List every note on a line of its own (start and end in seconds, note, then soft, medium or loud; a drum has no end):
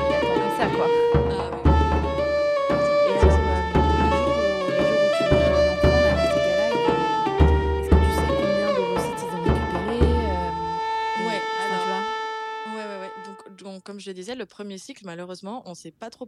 0.00 0.29 A4 medium
0.00 0.12 C#5 medium
0.00 0.16 C#5 medium
0.00 0.39 E5 medium
0.09 1.08 D5 medium
0.09 0.23 D5 medium
0.09 darbuka ka soft
0.22 0.37 A#4 medium
0.22 0.42 A#4 medium
0.22 darbuka ka soft
0.35 0.61 A4 medium
0.35 0.68 A4 medium
0.60 0.75 A4 medium
0.60 0.73 A#4 medium
0.60 darbuka tek medium
0.60 frame drum medium
0.68 0.79 A4 medium
0.73 1.71 A#4 medium
0.73 1.36 A#4 medium
0.73 darbuka ka soft
0.87 darbuka ka soft
1.00 darbuka ka soft
1.12 darbuka tek medium
1.12 frame drum medium
1.26 darbuka ka medium
1.39 darbuka tek medium
1.52 darbuka ka medium
1.65 1.71 A4 medium
1.65 2.02 A4 medium
1.65 darbuka dum medium
1.65 frame drum medium
1.71 1.80 A4 soft
1.81 1.86 A4 medium
1.87 1.96 A4 soft
1.92 darbuka tek medium
1.92 frame drum medium
1.96 2.03 A4 medium
2.04 3.21 A4 soft
2.04 2.20 C#5 medium
2.18 2.69 D5 medium
2.18 2.58 D5 medium
2.56 2.71 C#5 medium
2.70 3.68 D5 medium
2.70 3.11 D5 medium
2.70 darbuka tek medium
2.70 frame drum medium
3.10 3.22 A#4 medium
3.15 3.28 A#4 soft
3.20 3.73 A4 medium
3.20 3.74 A4 medium
3.20 frame drum medium
3.20 darbuka dum medium
3.74 4.13 A4 medium
3.74 3.83 A4 medium
3.74 frame drum medium
3.74 darbuka dum medium
3.84 3.89 A4 medium
3.90 3.98 A4 medium
3.98 4.04 A4 medium
3.98 darbuka tek medium
3.98 frame drum medium
4.05 4.13 A4 medium
4.11 5.31 A4 medium
4.11 4.24 C#5 medium
4.24 4.36 C#5 medium
4.24 4.74 D5 medium
4.36 4.63 D5 medium
4.61 4.73 C#5 medium
4.68 4.87 C#5 medium
4.74 5.15 D5 medium
4.79 5.33 D5 medium
4.79 darbuka tek medium
4.79 frame drum medium
5.13 5.27 E5 medium
5.20 6.12 E5 medium
5.26 5.52 D5 loud
5.31 5.46 D5 medium
5.31 darbuka dum medium
5.31 frame drum medium
5.40 5.52 C#5 medium
5.46 5.83 D5 medium
5.53 5.78 D5 medium
5.78 6.17 D5 loud
5.83 6.36 D5 medium
5.83 darbuka dum medium
5.83 frame drum medium
6.09 darbuka tek medium
6.09 frame drum medium
6.17 6.32 E5 medium
6.24 7.16 E5 medium
6.30 6.73 D5 medium
6.36 7.35 D5 medium
6.71 6.86 A#4 medium
6.71 6.94 A#4 medium
6.85 7.27 A4 medium
6.85 7.46 A4 medium
6.85 darbuka tek medium
6.85 frame drum medium
7.26 7.40 G4 medium
7.26 8.52 G4 medium
7.38 7.78 A#4 medium
7.38 7.97 A#4 medium
7.38 darbuka dum medium
7.38 frame drum medium
7.65 darbuka ka soft
7.90 8.30 A4 medium
7.90 9.09 A4 medium
7.90 frame drum medium
7.90 darbuka dum medium
8.18 darbuka tek medium
8.18 frame drum medium
8.29 8.43 C#5 medium
8.29 8.38 C#5 medium
8.29 8.43 D5 medium
8.29 darbuka ka soft
8.39 8.49 C#5 medium
8.39 8.69 D5 medium
8.43 9.42 D5 medium
8.43 darbuka ka soft
8.67 8.97 A#4 medium
8.96 9.06 A4 medium
8.96 darbuka tek medium
8.96 frame drum medium
9.04 9.14 A#4 medium
9.11 9.23 A4 medium
9.11 darbuka ka soft
9.21 9.30 A#4 medium
9.21 darbuka ka soft
9.28 9.38 A4 medium
9.37 9.46 A#4 medium
9.44 9.74 A4 medium
9.44 10.02 A4 medium
9.48 darbuka tek medium
9.48 frame drum medium
9.62 darbuka ka medium
9.75 darbuka tek medium
9.88 darbuka ka medium
10.01 13.23 A4 medium
10.01 13.25 A4 medium
10.01 frame drum medium
10.01 darbuka dum medium